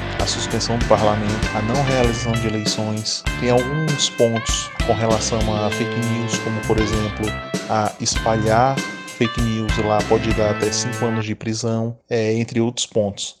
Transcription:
0.00 0.15 G1 medium
0.00 0.19 G2 medium
0.00 0.20 D3 loud
0.00 0.20 F3 medium
0.00 0.17 F3 medium
0.00 0.21 B3 medium
0.00 0.17 B3 medium
0.00 0.22 D4 medium
0.00 0.17 D4 medium
0.00 0.18 F4 medium
0.00 0.22 G4 medium
0.18 0.46 G1 medium
0.18 0.66 G2 medium
0.18 0.67 D3 medium
0.18 0.36 F3 loud
0.18 muted overdriven electric guitar stroke soft
0.18 kick loud
0.18 snare loud
0.18 closed hi-hat medium
0.22 0.34 B3 loud
0.22 0.34 D4 loud
0.22 0.34 G4 loud
0.32 0.55 F3 medium
0.32 0.55 B3 medium
0.32 0.50 B3 medium
0.32 0.54 D4 medium
0.32 0.51 D4 medium
0.32 0.54 F4 medium
0.32 0.51 G4 medium
0.37 0.50 F3 medium
0.50 0.77 G1 medium
0.50 muted overdriven electric guitar stroke soft
0.50 closed hi-hat medium
0.65 0.80 F3 medium
0.65 0.81 B3 medium
0.65 0.81 D4 medium
0.65 0.82 G4 medium
0.80 1.07 D2 medium
0.80 0.98 F3 medium
0.80 0.97 B3 medium
0.80 0.97 D4 medium
0.80 0.95 G4 medium
0.80 muted overdriven electric guitar stroke soft
0.80 kick medium
0.80 snare medium
0.95 1.16 F3 medium
0.95 1.16 B3 medium
0.95 1.12 B3 medium
0.95 1.16 D4 medium
0.95 1.13 D4 medium
0.95 1.16 F4 medium
0.95 1.14 G4 medium
0.95 snare medium
0.99 1.11 F3 medium
1.12 1.39 G1 medium
1.12 1.43 F3 medium
1.12 1.43 B3 medium
1.12 1.44 D4 medium
1.12 1.44 G4 medium
1.25 1.47 F3 medium
1.25 1.47 B3 medium
1.25 1.47 D4 medium
1.25 1.46 F4 medium
1.25 snare medium
1.43 1.69 G1 medium
1.43 1.89 G2 medium
1.43 1.89 D3 medium
1.43 1.61 F3 medium
1.43 1.60 B3 medium
1.43 1.59 D4 loud
1.43 1.58 G4 medium
1.43 1.87 C5 medium
1.43 kick loud
1.43 snare medium
1.57 1.90 B3 medium
1.57 1.89 D4 medium
1.57 1.88 G4 medium
1.57 muted overdriven electric guitar stroke soft
1.62 1.90 F3 medium
1.74 2.00 G1 medium
1.74 snare medium
1.87 2.04 B3 medium
1.87 2.03 D4 medium
1.87 2.03 G4 medium
1.87 2.31 D5 medium
1.87 snare medium
1.92 2.04 F3 medium
2.04 2.18 C2 medium
2.04 2.19 C3 medium
2.04 2.20 C4 loud
2.04 kick loud
2.04 closed hi-hat medium
2.18 2.47 C2 medium
2.18 2.45 C3 medium
2.34 2.92 E5 medium
2.34 closed hi-hat medium
2.66 snare loud
2.66 closed hi-hat medium
2.97 closed hi-hat medium
3.26 3.41 D2 medium
3.26 3.42 D3 medium
3.26 3.42 D4 medium
3.26 3.55 C5 medium
3.26 kick medium
3.26 closed hi-hat medium
3.42 3.71 C2 medium
3.42 3.67 C3 medium
3.57 3.89 C5 medium
3.57 closed hi-hat medium
3.88 4.36 C5 medium
3.88 snare loud
3.88 closed hi-hat medium
4.18 closed hi-hat medium
4.36 4.81 D5 medium
4.48 kick loud
4.48 closed hi-hat medium
4.80 4.94 E2 medium
4.80 4.94 E3 medium
4.80 4.95 E4 loud
4.80 5.38 E5 medium
4.80 kick loud
4.80 closed hi-hat medium
4.94 muted overdriven electric guitar stroke soft
4.94 muted fingered electric bass stroke soft
5.10 5.38 C2 medium
5.10 5.40 C3 medium
5.10 5.40 C4 medium
5.10 snare loud
5.10 closed hi-hat medium
5.41 5.55 F2 medium
5.41 5.55 F3 medium
5.41 5.56 F4 medium
5.41 kick loud
5.41 closed hi-hat medium
5.56 6.59 A2 medium
5.56 6.62 A3 medium
5.56 6.63 A4 loud
5.71 6.33 C5 medium
5.71 closed hi-hat medium
6.02 closed hi-hat medium
6.33 6.80 C5 medium
6.33 snare loud
6.33 closed hi-hat medium
6.63 6.77 C2 medium
6.63 6.79 C3 medium
6.63 closed hi-hat medium
6.78 6.93 F2 medium
6.78 6.93 F3 medium
6.78 6.94 F4 medium
6.78 7.27 D5 medium
6.78 kick medium
6.92 7.08 C2 medium
6.92 7.08 C3 medium
6.92 7.09 C4 loud
6.92 kick medium
6.92 closed hi-hat medium
7.08 7.37 C2 medium
7.08 7.34 C3 medium
7.23 closed hi-hat medium
7.27 7.83 E5 medium
7.54 snare loud
7.54 closed hi-hat medium
7.85 closed hi-hat medium
8.15 8.31 D2 medium
8.15 8.31 D3 medium
8.15 8.31 D4 medium
8.15 8.77 C5 medium
8.15 kick medium
8.15 closed hi-hat medium
8.32 8.61 C2 medium
8.32 8.56 C3 medium
8.46 closed hi-hat medium
8.77 9.24 C5 medium
8.77 snare loud
8.77 closed hi-hat medium
9.07 closed hi-hat medium
9.25 9.70 D5 medium
9.38 kick medium
9.38 closed hi-hat medium
9.69 9.84 E2 medium
9.69 9.84 E3 medium
9.69 9.84 E4 medium
9.69 10.00 C5 medium
9.69 kick loud
9.69 closed hi-hat medium
9.85 muted overdriven electric guitar stroke soft
9.85 muted fingered electric bass stroke soft
9.99 10.29 C2 medium
9.99 10.30 C3 medium
9.99 10.30 C4 loud
9.99 10.29 E5 loud
9.99 snare loud
9.99 closed hi-hat medium
10.30 10.45 F2 medium
10.30 10.45 F3 medium
10.30 10.45 F4 medium
10.30 11.22 E5 medium
10.30 kick medium
10.30 closed hi-hat medium
10.45 11.22 A2 medium
10.45 11.22 A3 medium
10.45 11.22 A4 loud
10.62 closed hi-hat medium
10.92 closed hi-hat medium

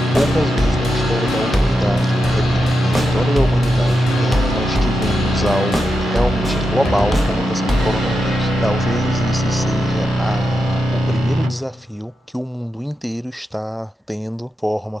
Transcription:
0.00 1.29 B1 medium
0.00 1.25 F#2 medium
0.00 1.26 B2 medium
0.13 0.42 D1 medium
0.13 1.53 B1 medium
0.13 1.52 F#2 medium
0.13 1.56 B2 medium
0.13 snare loud
0.13 crash medium
0.58 0.75 D1 medium
0.58 kick medium
0.58 crash medium
0.83 1.11 F#1 medium
0.83 crash medium
1.26 1.44 A1 medium
1.26 1.52 B1 medium
1.26 1.52 F#2 medium
1.26 1.56 B2 medium
1.26 crash medium
1.53 1.98 B0 medium
1.53 4.08 B1 medium
1.53 4.04 F#2 loud
1.53 4.04 B2 loud
1.53 kick loud
1.53 crash medium
1.97 crash medium
2.23 2.68 D1 medium
2.23 crash medium
2.66 crash medium
2.92 3.20 D1 medium
2.92 4.31 B1 medium
2.92 4.31 F#2 medium
2.92 4.34 B2 medium
2.92 snare loud
2.92 crash medium
3.36 3.53 D1 medium
3.36 kick medium
3.36 crash medium
3.63 3.90 F#1 medium
3.63 crash medium
3.87 snare soft
4.05 4.23 A1 medium
4.05 4.31 B1 medium
4.05 4.31 F#2 medium
4.05 4.34 B2 medium
4.05 crash medium
4.31 4.78 B0 medium
4.31 6.82 B1 medium
4.31 6.83 F#2 medium
4.31 6.83 B2 loud
4.31 kick loud
4.31 crash medium
4.76 kick medium
4.76 crash medium
5.02 5.48 D1 medium
5.02 crash medium
5.46 crash medium
5.71 6.01 D1 medium
5.71 7.10 B1 medium
5.71 7.11 F#2 medium
5.71 7.12 B2 medium
5.71 snare loud
5.71 crash medium
6.16 6.33 D1 medium
6.16 kick medium
6.16 crash medium
6.43 6.71 F#1 medium
6.43 snare medium
6.84 7.03 A1 medium
6.84 7.09 B1 medium
6.84 7.11 F#2 medium
6.84 7.10 B2 medium
6.84 mid tom medium
6.99 floor tom medium
7.10 7.36 B0 medium
7.10 7.67 B1 medium
7.10 7.69 F#2 medium
7.10 7.71 B2 loud
7.10 kick loud
7.10 snare medium
7.67 11.38 B0 medium
7.67 11.41 B1 medium
7.67 11.42 F#2 loud
7.67 kick loud
7.67 crash medium
7.71 11.43 B2 loud

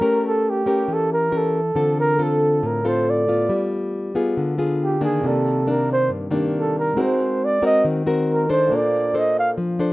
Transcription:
0.00 0.86 A3 medium
0.00 0.63 C#4 medium
0.00 0.63 G4 medium
0.00 0.25 A#4 medium
0.00 0.63 A#4 medium
0.27 0.52 A4 medium
0.50 0.95 G4 medium
0.66 1.28 C#4 medium
0.66 1.29 G4 medium
0.66 1.29 A#4 medium
0.88 1.73 E3 medium
0.93 1.12 A4 medium
1.13 1.39 A#4 medium
1.32 1.60 C#4 medium
1.32 1.60 G4 medium
1.32 1.60 A#4 medium
1.37 1.99 A4 medium
1.75 2.60 D3 medium
1.75 2.15 C4 soft
1.75 2.15 F4 medium
1.75 2.16 A4 medium
2.00 2.24 A#4 loud
2.19 2.81 C4 medium
2.19 2.81 F4 soft
2.19 2.81 A4 medium
2.23 2.68 A4 medium
2.63 3.48 A2 medium
2.63 2.89 A#4 medium
2.84 3.24 C4 medium
2.84 3.25 F4 medium
2.84 3.25 A4 medium
2.84 3.11 C5 medium
3.10 3.73 D5 medium
3.28 4.12 B3 medium
3.28 4.12 F4 medium
3.49 4.34 G3 medium
4.15 4.55 B3 medium
4.15 4.55 F4 medium
4.15 4.55 G#4 medium
4.37 5.22 D3 medium
4.58 4.98 B3 medium
4.58 4.98 F4 medium
4.58 4.99 G#4 medium
4.84 5.02 G4 medium
5.01 5.63 D#3 medium
5.01 5.63 A#3 medium
5.01 5.63 D4 medium
5.01 5.29 G#4 medium
5.21 6.29 C3 medium
5.21 6.08 C3 medium
5.21 6.31 G4 medium
5.26 6.31 A#3 medium
5.26 5.72 A4 medium
5.26 6.32 D5 medium
5.67 6.29 D#3 medium
5.67 6.29 A#3 soft
5.67 6.29 D4 medium
5.71 5.91 A#4 medium
5.93 6.11 C5 loud
6.09 6.95 G2 medium
6.31 6.97 C3 soft
6.31 6.93 D#3 medium
6.31 6.93 A#3 medium
6.31 6.94 D4 medium
6.31 6.98 G4 soft
6.31 6.97 A#4 soft
6.31 6.98 D5 medium
6.60 6.77 A4 medium
6.79 7.03 A#4 medium
6.94 8.66 G#3 medium
6.94 7.82 G#3 medium
6.94 7.59 C4 medium
6.94 8.67 D#4 soft
6.94 8.67 F#4 soft
6.94 7.59 F#4 medium
6.94 7.59 A#4 medium
6.99 8.68 A#4 soft
6.99 8.69 C5 medium
6.99 7.46 C5 medium
7.45 7.64 D5 medium
7.62 8.02 C4 medium
7.62 8.02 F#4 medium
7.62 8.03 A#4 medium
7.62 7.85 D#5 medium
7.85 8.69 D#3 medium
8.06 8.46 C4 medium
8.06 8.46 F#4 medium
8.06 8.47 A#4 medium
8.32 8.50 A#4 medium
8.49 9.11 D4 medium
8.49 9.11 A4 medium
8.49 9.11 C5 medium
8.49 8.77 C5 medium
8.68 9.92 A#2 medium
8.68 9.56 A#3 medium
8.68 9.92 D4 soft
8.68 9.92 F4 soft
8.73 9.92 A4 medium
8.73 9.92 C5 medium
8.73 9.20 D5 medium
9.14 9.57 D4 medium
9.14 9.58 A4 medium
9.14 9.58 C5 medium
9.14 9.38 D#5 medium
9.39 9.51 F5 medium
9.58 9.92 F3 medium
9.79 9.92 D4 medium
9.79 9.92 A4 medium
9.79 9.92 C5 medium

